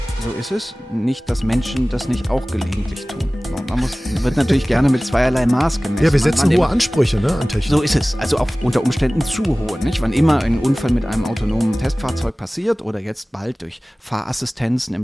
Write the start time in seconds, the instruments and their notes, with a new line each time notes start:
Already playing: ambient pad E4 B4 G5, riser
0.09 kick, open hi-hat
0.21 analog synth bass B1, synth bell B4, shaker
1.28 synth bell E4, ambient pad E4, kick, impact, percussion blips, shaker
1.37 ambient pad B4
1.41 high tom, claves
1.52 analog synth bass E1, synth bell B4, open hi-hat, percussion blips
1.65 synth bell E4, high tom, shaker
1.74 ambient pad F#5, finger snap, kick, percussion blips, shaker
1.89 analog synth bass E1, synth bell B4, high tom
2.00 synth bell E4, open hi-hat, percussion blips, claves
2.13 analog synth bass B1, high tom, shaker
2.25 synth bell B4, kick, shaker
2.37 synth bell E4, high tom, percussion blips
2.49 analog synth bass E2, open hi-hat
2.61 synth bell B4, high tom, percussion blips, claves, shaker
2.72 synth bell E4, finger snap, kick, shaker
2.85 analog synth bass B1, high tom, percussion blips
2.96 vibraphone G4, synth bell B4, open hi-hat
3.09 synth bell E4, high tom, percussion blips, shaker
3.20 kick, claves, shaker
3.33 synth bell B4, high tom
3.44 analog synth bass E1, synth bell E4, vibraphone B4, open hi-hat, percussion blips
3.57 high tom, percussion blips, shaker
3.68 synth bell B4, finger snap, kick, percussion blips, shaker
3.81 analog synth bass E1, synth bell E4, high tom, claves
3.92 open hi-hat, percussion blips
4.05 analog synth bass B1, synth bell B4, high tom, shaker
4.16 synth bell E4, kick, percussion blips, shaker
4.29 high tom
4.40 analog synth bass E2, vibraphone A4, synth bell B4, open hi-hat, percussion blips, claves
4.53 synth bell E4, vibraphone A4, kick, high tom, percussion blips, shaker
4.64 finger snap, kick, shaker
4.77 analog synth bass B1, synth bell B4, high tom, percussion blips
4.88 synth bell E4, open hi-hat
5.01 high tom, percussion blips, claves, shaker
5.13 synth bell B4, kick, shaker
5.25 synth bell E4, high tom, percussion blips
5.37 analog synth bass E1, open hi-hat
5.49 synth bell B4, high tom, shaker
5.61 synth bell E4, finger snap, kick, percussion blips, claves, shaker
5.73 analog synth bass E1, high tom
5.85 synth bell B4, open hi-hat, percussion blips
5.97 analog synth bass B1, synth bell E4, high tom, shaker
6.09 kick, percussion blips, shaker
6.21 synth bell B4, high tom, claves
6.33 analog synth bass E2, synth bell E4, open hi-hat, percussion blips
6.45 high tom, shaker
6.57 synth bell B4, finger snap, kick, shaker
6.69 analog synth bass B1, synth bell E4, high tom, percussion blips
6.81 open hi-hat, claves
6.93 synth bell B4, high tom, percussion blips, shaker
7.04 synth bell E4, kick, shaker
7.17 high tom, percussion blips
7.29 analog synth bass E1, synth bell B4, open hi-hat
7.41 synth bell E4, high tom, percussion blips, claves, shaker
7.53 finger snap, kick, shaker
7.65 analog synth bass E1, synth bell B4, high tom
7.77 synth bell E4, open hi-hat, percussion blips
7.89 analog synth bass B1, high tom, shaker
8.01 synth bell B4, kick, percussion blips, claves, shaker
8.13 synth bell E4, high tom
8.25 analog synth bass E2, synth bell E4, open hi-hat, percussion blips
8.37 analog synth bass G1, synth bell E4, kick, high tom, shaker
8.49 synth bell E4, finger snap, kick, percussion blips, shaker
8.61 high tom, claves
8.73 synth bell E4, open hi-hat
8.85 synth bell D4, high tom, percussion blips, shaker
8.97 kick, percussion blips, shaker
9.09 synth bell B4, high tom, claves
9.20 analog synth bass E1, synth bell E4, open hi-hat, percussion blips
9.34 high tom, shaker
9.42 synth bell B4, ambient pad G5, finger snap, kick, percussion blips, shaker
9.57 analog synth bass E1, synth bell E4, high tom
9.69 open hi-hat, percussion blips, claves
9.81 analog synth bass B1, synth bell B4, high tom, shaker
9.93 synth bell E4, kick, shaker
10.06 high tom, percussion blips
10.17 analog synth bass E2, synth bell B4, open hi-hat
10.29 synth bell E4, high tom, percussion blips, claves, shaker
10.41 finger snap, kick, shaker
10.53 analog synth bass B1, synth bell B4, high tom, percussion blips
10.64 synth bell E4, vibraphone G4, open hi-hat
10.77 vibraphone G4, high tom, percussion blips, shaker
10.89 synth bell B4, kick, claves, shaker
11.01 synth bell E4, high tom
11.13 analog synth bass E1, open hi-hat, percussion blips
11.25 synth bell B4, high tom, percussion blips, shaker
11.36 synth bell E4, vibraphone B4, finger snap, kick, percussion blips, shaker
11.49 analog synth bass E1, vibraphone B4, high tom, claves
11.61 synth bell B4, open hi-hat, percussion blips
11.73 analog synth bass B1, synth bell E4, high tom, shaker
11.85 kick, percussion blips, shaker
11.97 synth bell B4, high tom
12.09 analog synth bass E2, synth bell E4, open hi-hat, percussion blips, claves
12.21 vibraphone B4, kick, high tom, percussion blips, shaker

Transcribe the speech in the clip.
So ist es. Nicht, dass Menschen das nicht auch gelegentlich tun. Und man muss, wird natürlich gerne mit zweierlei Maß gemessen. Ja, wir setzen hohe Ansprüche ne, an Technik. So ist es. Also auch unter Umständen zu hohe. Nicht? Wann immer ein Unfall mit einem autonomen Testfahrzeug passiert oder jetzt bald durch Fahrassistenzen im